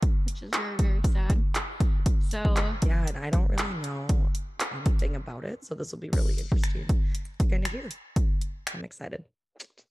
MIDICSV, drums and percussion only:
0, 0, Header, 1, 2, 480
1, 0, Start_track
1, 0, Tempo, 508475
1, 25, Time_signature, 4, 2, 24, 8
1, 8319, End_track
2, 0, Start_track
2, 0, Title_t, "Drums"
2, 24, Note_on_c, 9, 36, 113
2, 24, Note_on_c, 9, 42, 103
2, 118, Note_off_c, 9, 42, 0
2, 119, Note_off_c, 9, 36, 0
2, 265, Note_on_c, 9, 42, 90
2, 359, Note_off_c, 9, 42, 0
2, 504, Note_on_c, 9, 39, 115
2, 505, Note_on_c, 9, 42, 99
2, 598, Note_off_c, 9, 39, 0
2, 599, Note_off_c, 9, 42, 0
2, 745, Note_on_c, 9, 42, 83
2, 747, Note_on_c, 9, 36, 97
2, 839, Note_off_c, 9, 42, 0
2, 841, Note_off_c, 9, 36, 0
2, 984, Note_on_c, 9, 36, 98
2, 986, Note_on_c, 9, 42, 107
2, 1079, Note_off_c, 9, 36, 0
2, 1081, Note_off_c, 9, 42, 0
2, 1225, Note_on_c, 9, 36, 101
2, 1225, Note_on_c, 9, 42, 85
2, 1319, Note_off_c, 9, 36, 0
2, 1320, Note_off_c, 9, 42, 0
2, 1463, Note_on_c, 9, 42, 96
2, 1464, Note_on_c, 9, 39, 122
2, 1558, Note_off_c, 9, 39, 0
2, 1558, Note_off_c, 9, 42, 0
2, 1703, Note_on_c, 9, 42, 80
2, 1704, Note_on_c, 9, 36, 97
2, 1798, Note_off_c, 9, 36, 0
2, 1798, Note_off_c, 9, 42, 0
2, 1944, Note_on_c, 9, 42, 104
2, 1945, Note_on_c, 9, 36, 112
2, 2039, Note_off_c, 9, 42, 0
2, 2040, Note_off_c, 9, 36, 0
2, 2183, Note_on_c, 9, 42, 88
2, 2277, Note_off_c, 9, 42, 0
2, 2312, Note_on_c, 9, 36, 93
2, 2406, Note_off_c, 9, 36, 0
2, 2421, Note_on_c, 9, 39, 114
2, 2422, Note_on_c, 9, 42, 98
2, 2516, Note_off_c, 9, 39, 0
2, 2516, Note_off_c, 9, 42, 0
2, 2662, Note_on_c, 9, 42, 87
2, 2666, Note_on_c, 9, 36, 102
2, 2756, Note_off_c, 9, 42, 0
2, 2761, Note_off_c, 9, 36, 0
2, 2903, Note_on_c, 9, 42, 109
2, 2997, Note_off_c, 9, 42, 0
2, 3143, Note_on_c, 9, 42, 87
2, 3144, Note_on_c, 9, 36, 100
2, 3237, Note_off_c, 9, 42, 0
2, 3239, Note_off_c, 9, 36, 0
2, 3383, Note_on_c, 9, 39, 120
2, 3383, Note_on_c, 9, 42, 99
2, 3477, Note_off_c, 9, 42, 0
2, 3478, Note_off_c, 9, 39, 0
2, 3624, Note_on_c, 9, 42, 81
2, 3719, Note_off_c, 9, 42, 0
2, 3864, Note_on_c, 9, 42, 98
2, 3865, Note_on_c, 9, 36, 109
2, 3958, Note_off_c, 9, 42, 0
2, 3959, Note_off_c, 9, 36, 0
2, 4104, Note_on_c, 9, 42, 91
2, 4198, Note_off_c, 9, 42, 0
2, 4344, Note_on_c, 9, 39, 114
2, 4345, Note_on_c, 9, 42, 101
2, 4439, Note_off_c, 9, 39, 0
2, 4440, Note_off_c, 9, 42, 0
2, 4585, Note_on_c, 9, 42, 83
2, 4588, Note_on_c, 9, 36, 101
2, 4679, Note_off_c, 9, 42, 0
2, 4682, Note_off_c, 9, 36, 0
2, 4713, Note_on_c, 9, 42, 53
2, 4807, Note_off_c, 9, 42, 0
2, 5786, Note_on_c, 9, 36, 105
2, 5786, Note_on_c, 9, 42, 91
2, 5786, Note_on_c, 9, 49, 86
2, 5881, Note_off_c, 9, 36, 0
2, 5881, Note_off_c, 9, 42, 0
2, 5881, Note_off_c, 9, 49, 0
2, 6025, Note_on_c, 9, 42, 82
2, 6120, Note_off_c, 9, 42, 0
2, 6153, Note_on_c, 9, 36, 84
2, 6247, Note_off_c, 9, 36, 0
2, 6264, Note_on_c, 9, 26, 101
2, 6265, Note_on_c, 9, 42, 91
2, 6358, Note_off_c, 9, 26, 0
2, 6359, Note_off_c, 9, 42, 0
2, 6507, Note_on_c, 9, 42, 79
2, 6508, Note_on_c, 9, 36, 96
2, 6601, Note_off_c, 9, 42, 0
2, 6602, Note_off_c, 9, 36, 0
2, 6746, Note_on_c, 9, 42, 105
2, 6841, Note_off_c, 9, 42, 0
2, 6984, Note_on_c, 9, 42, 82
2, 6985, Note_on_c, 9, 36, 91
2, 7079, Note_off_c, 9, 42, 0
2, 7080, Note_off_c, 9, 36, 0
2, 7224, Note_on_c, 9, 26, 107
2, 7224, Note_on_c, 9, 42, 95
2, 7318, Note_off_c, 9, 42, 0
2, 7319, Note_off_c, 9, 26, 0
2, 7464, Note_on_c, 9, 42, 76
2, 7558, Note_off_c, 9, 42, 0
2, 7705, Note_on_c, 9, 42, 92
2, 7706, Note_on_c, 9, 36, 109
2, 7800, Note_off_c, 9, 36, 0
2, 7800, Note_off_c, 9, 42, 0
2, 7943, Note_on_c, 9, 42, 83
2, 8038, Note_off_c, 9, 42, 0
2, 8183, Note_on_c, 9, 26, 106
2, 8184, Note_on_c, 9, 42, 94
2, 8277, Note_off_c, 9, 26, 0
2, 8278, Note_off_c, 9, 42, 0
2, 8319, End_track
0, 0, End_of_file